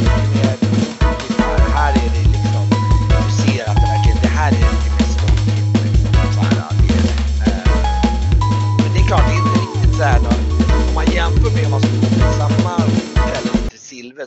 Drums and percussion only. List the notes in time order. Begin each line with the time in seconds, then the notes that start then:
0.02 snare, open hi-hat
0.06 kick, closed hi-hat, open hi-hat
0.15 snare
0.25 closed hi-hat, open hi-hat
0.34 snare
0.44 snare, closed hi-hat, open hi-hat
0.62 snare, closed hi-hat, open hi-hat
0.72 snare, open hi-hat
0.77 snare, open hi-hat
0.82 snare, closed hi-hat, open hi-hat
0.91 snare
1.01 kick, closed hi-hat, open hi-hat
1.11 snare
1.20 snare, closed hi-hat, open hi-hat
1.30 snare
1.39 snare, closed hi-hat, open hi-hat
1.48 snare
1.58 kick, closed hi-hat, open hi-hat
1.67 snare, closed hi-hat
1.76 snare, closed hi-hat, open hi-hat
1.86 snare
1.96 snare, closed hi-hat, open hi-hat
2.06 snare
2.15 closed hi-hat, open hi-hat
2.25 kick
2.34 closed hi-hat, open hi-hat
2.43 snare
2.53 closed hi-hat, open hi-hat
2.72 snare, closed hi-hat, open hi-hat
2.82 snare
2.91 kick, open hi-hat
3.00 snare
3.10 kick, closed hi-hat, open hi-hat
3.19 snare
3.29 closed hi-hat, open hi-hat
3.38 snare
3.48 snare, closed hi-hat, open hi-hat
3.67 closed hi-hat, open hi-hat
3.77 kick
3.85 closed hi-hat, open hi-hat
3.95 snare
4.05 kick, closed hi-hat, open hi-hat
4.14 snare
4.23 snare, closed hi-hat, open hi-hat
4.34 snare
4.42 closed hi-hat, open hi-hat
4.51 snare, open hi-hat
4.61 kick, closed hi-hat, open hi-hat
4.71 snare, closed hi-hat
4.80 snare, closed hi-hat, open hi-hat
4.90 snare
4.99 snare, closed hi-hat, open hi-hat
5.09 snare
5.18 snare, closed hi-hat, open hi-hat
5.28 kick, snare, closed hi-hat
5.37 snare, closed hi-hat, open hi-hat
5.47 snare
5.56 closed hi-hat, open hi-hat
5.75 snare, closed hi-hat, open hi-hat
5.85 snare
5.94 kick, open hi-hat
6.04 snare
6.13 kick, closed hi-hat, open hi-hat
6.23 snare
6.32 closed hi-hat, open hi-hat
6.42 snare
6.51 snare, closed hi-hat, open hi-hat
6.70 closed hi-hat, open hi-hat
6.79 kick, snare
6.89 snare, closed hi-hat, open hi-hat
6.94 snare, open hi-hat
6.99 snare, closed hi-hat, open hi-hat
7.03 snare, open hi-hat
7.08 snare, closed hi-hat, open hi-hat
7.18 snare, closed hi-hat
7.27 closed hi-hat, open hi-hat
7.37 closed hi-hat
7.45 snare, closed hi-hat, open hi-hat
7.56 snare
7.65 kick, closed hi-hat, open hi-hat
7.75 snare, closed hi-hat
7.84 snare, closed hi-hat, open hi-hat
7.94 snare
8.03 snare, closed hi-hat, open hi-hat
8.13 snare
8.22 closed hi-hat, open hi-hat
8.32 kick
8.41 closed hi-hat, open hi-hat
8.50 snare
8.60 closed hi-hat, open hi-hat
8.79 snare, closed hi-hat, open hi-hat
8.89 snare
8.98 kick, open hi-hat
9.08 snare
9.17 kick, closed hi-hat, open hi-hat
9.27 snare
9.35 closed hi-hat, open hi-hat
9.45 snare
9.55 snare, closed hi-hat, open hi-hat
9.74 closed hi-hat, open hi-hat
9.84 kick
9.93 closed hi-hat, open hi-hat
10.03 snare
10.12 kick, closed hi-hat, open hi-hat
10.22 snare
10.30 snare, closed hi-hat, open hi-hat
10.40 snare
10.50 closed hi-hat, open hi-hat
10.59 snare, open hi-hat
10.69 kick, closed hi-hat, open hi-hat
10.79 snare, closed hi-hat
10.88 snare, closed hi-hat, open hi-hat
10.98 snare
11.07 snare, closed hi-hat, open hi-hat
11.16 snare
11.25 closed hi-hat, open hi-hat
11.37 kick
11.45 closed hi-hat, open hi-hat
11.55 snare
11.64 closed hi-hat, open hi-hat
11.83 snare, closed hi-hat, open hi-hat
11.93 snare
12.02 snare, open hi-hat
12.12 snare, open hi-hat
12.16 snare, open hi-hat
12.21 kick, closed hi-hat, open hi-hat
12.30 snare
12.40 closed hi-hat, open hi-hat
12.50 snare
12.59 snare, closed hi-hat, open hi-hat
12.78 snare, closed hi-hat, open hi-hat
12.88 snare, open hi-hat
12.92 snare, open hi-hat
12.97 snare, closed hi-hat, open hi-hat
13.06 snare
13.16 kick, closed hi-hat, open hi-hat
13.26 snare
13.35 snare, closed hi-hat, open hi-hat
13.45 snare
13.54 snare, closed hi-hat, open hi-hat
13.64 snare